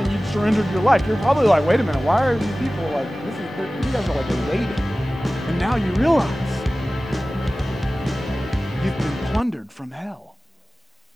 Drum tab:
CC |----------------|----------------|x---x---x---x---|x---x---x---x---|
RD |x-x-x-x-x-x-x-x-|x-x-x-x---------|----------------|----------------|
SD |----o------oo---|----o-----------|----o-------o---|----o-------o---|
BD |o-------o-------|o---------------|o-o-----o------o|o-o-----o------o|

CC |x---x---x---x---|
RD |----------------|
SD |----o-------o---|
BD |o-o-----o------o|